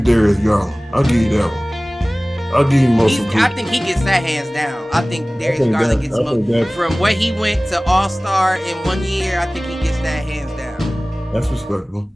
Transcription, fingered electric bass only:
\new Staff \with { instrumentName = "Fingered electric bass" } { \clef bass \time 12/8 \key c \dorian \tempo 4. = 61 d,4. ees,4. f,4. g,4. | c4. bes,4. c4. f,4. | g,4. c,4. bes,,4. a,,4. | }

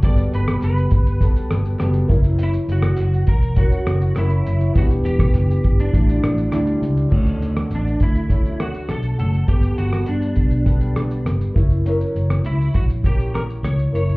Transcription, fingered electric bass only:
\new Staff \with { instrumentName = "Fingered electric bass" } { \clef bass \time 4/4 \key d \major \tempo 4 = 101 g,,8 g,,8 fis,,8 g,,8. r16 g,,8 fis,,8 fis,,8~ | fis,,8 fis,,8 fis,,8 e,,8. r16 fis,,8 fis,,8 fis,,8 | e,,8 e,,8 fis,,8 g,,8 a,,8 a,,8 d,8 cis,8 | d,8 d,8 a,,8 d,4. b,,8 fis,,8 |
g,,8 g,,8 g,8 b,,4. g,,8 fis,,8~ | fis,,8 fis,,8 cis,8 ais,,4. cis,8 fis,,8 | }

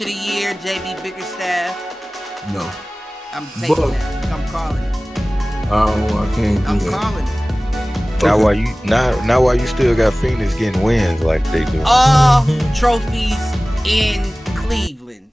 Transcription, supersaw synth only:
\new Staff \with { instrumentName = "Supersaw synth" } { \time 4/4 \key fis \minor \tempo 4 = 129 <a cis' fis' cis'' fis''>8 <a cis' fis' cis'' fis''>8 <a cis' fis' cis'' fis''>8 <a cis' fis' cis'' fis''>8 <a cis' fis' cis'' fis''>8 <a cis' fis' cis'' fis''>8 <a cis' fis' cis'' fis''>8 <a cis' fis' cis'' fis''>8 | <gis cis' fis' cis'' fis''>8 <gis cis' fis' cis'' fis''>8 <gis cis' fis' cis'' fis''>8 <gis cis' fis' cis'' fis''>8 r2 | <a cis' fis' cis'' fis''>8 <a cis' fis' cis'' fis''>8. <a cis' fis' cis'' e''>16 r8 <a cis' fis' cis'' fis''>8 r8 <a cis' fis' cis'' gis''>4 | <a e' fis' d'' fis''>8 <a e' fis' d'' fis''>8. <a e' fis' d'' e''>16 r8 <a e' fis' d'' fis''>8 r8 <a e' fis' d'' a''>4 |
<a d' fis' b' fis''>8 <a d' fis' b' fis''>8. <a d' fis' b' e''>16 r8 <a d' fis' b' fis''>8 r8 <a d' fis' b' gis''>4 | <gis b e' b' e''>8 <gis b e' b' e''>8. <gis b e' b' d''>16 r8 <gis b e' b' e''>8 r8 <gis b e' b' fis''>16 r16 <gis b e' b' gis''>16 r16 | <a cis' fis' cis'' fis''>8 <a cis' fis' cis'' fis''>8. <a cis' fis' cis'' e''>16 r8 <a cis' fis' cis'' fis''>8 r8 <a cis' fis' cis'' gis''>4 | <a e' fis' d'' fis''>8 <a e' fis' d'' fis''>8. <a e' fis' d'' e''>16 r8 <a e' fis' d'' fis''>8 r8 <a e' fis' d'' a''>4 | }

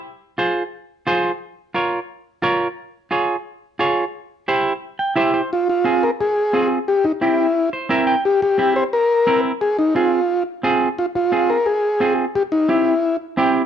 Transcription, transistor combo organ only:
\new Staff \with { instrumentName = "Transistor combo organ" } { \time 4/4 \key f \minor \tempo 4 = 176 r1 | r1 | r1 | r1 |
f'8 f'4 bes'8 aes'4. r8 | g'8 ees'8 e'4. r4. | g'8 g'4 c''8 bes'4. r8 | aes'8 ees'8 f'4. r4. |
f'8 f'4 bes'8 aes'4. r8 | g'8 ees'8 e'4. r4. | }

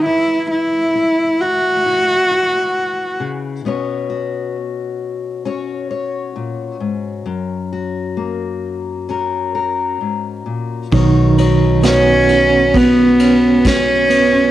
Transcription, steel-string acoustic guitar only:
\new Staff \with { instrumentName = "Steel-string acoustic guitar" } { \time 4/4 \key b \major \tempo 4 = 66 << { r2 e'8 e'4. | <b cis' fis' cis''>8 fis'4. <cis' fis' cis''>8 cis''4. | r8 fis'4. <cis' fis' ais'>8 ais'4. | <dis' fis' cis''>8 <dis' fis' cis''>8 fis'2. | } \\ { e4 e'4 r4. cis8 | b,2. ais,8 gis,8 | fis,4 ais2 gis,8 ais,8 | b,2 b2 | } >> }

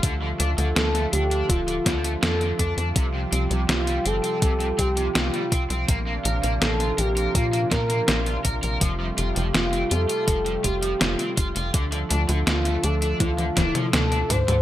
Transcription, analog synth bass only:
\new Staff \with { instrumentName = "Analog synth bass" } { \clef bass \time 4/4 \key d \minor \tempo 4 = 82 d,8 d,16 d,16 d,8 d,8 d,,8 d,8 f,8 f,16 f,16 | c,8 c,16 c,16 c,8 g,,16 r16 c,8 c,8 c,16 r16 c,16 c,16 | bes,,8 bes,,16 bes,,16 bes,,8 bes,,8 bes,8 bes,8 bes,,8 bes,,16 bes,,16 | f,,8 f,,16 f,,16 f,,8 f,16 r16 f,,8 f,,8 f,,16 r16 f,,16 f,,16 |
d,8 d,16 d,16 d,8 d,8 d,8 d,,16 r16 d,8 d,16 d,16 | }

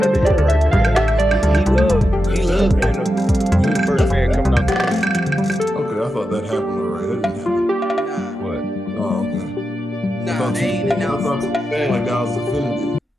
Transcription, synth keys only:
\new Staff \with { instrumentName = "Synth keys" } { \time 4/4 \key g \minor \tempo 4 = 129 c''8 d''8 e''8 f''8 e''8 d''4 r8 | r1 | r1 | a'2 g'4. r8 |
f'8 g'4 r2 r8 | r1 | r1 | }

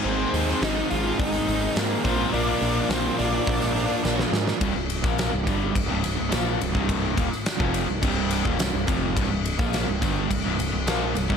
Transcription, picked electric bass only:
\new Staff \with { instrumentName = "Picked electric bass" } { \clef bass \time 4/4 \key c \minor \tempo 4 = 105 aes,,8 ees,8 aes,,8 aes,,8 aes,,8 aes,,8 aes,8 bes,,8 | bes,,8 bes,,8 bes,,8 bes,,8 bes,,4 bes,,8 aes,8 | c,,16 c,,8 bes,,8 c,,16 g,,8 c,,16 c,,16 c,,16 c,,16 bes,,8 c,,16 c,,16~ | c,,8 ees,,16 r8 f,,8 c,,16 c,,8. ees,,16 c,,16 c,,16 f,,8 |
c,,16 c,,8 bes,,8 c,,16 g,,8 c,,16 c,,16 c,,16 c,,16 bes,,8 c,,16 c,,16 | }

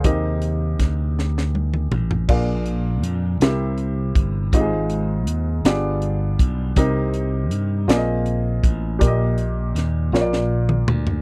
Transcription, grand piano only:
<<
  \new Staff \with { instrumentName = "Grand piano" } { \time 6/8 \key ees \major \tempo 4. = 54 << { <aes' f''>16 r2 r8. | r2. | r2. | r2. |
r2. | } \\ { <c' ees' g' bes' ees''>2. | <d' f' aes' bes' f''>4. <c' e' g' bes' e''>4. | <c' ees' f' g' aes' ees''>4. <b f' g' aes' d''>4. | <c' ees' g' bes' ees''>4. <c' f' aes' bes' d'' ees''>4. |
<g' bes' d'' ees''>4. <f' bes' des'' d''>4. | } >> }
  \new Staff \with { instrumentName = "Grand piano" } { \clef bass \time 6/8 \key ees \major c4. r4. | bes,4. c4. | aes,4. g,4. | c4. bes4. |
bes,4. bes,4. | }
>>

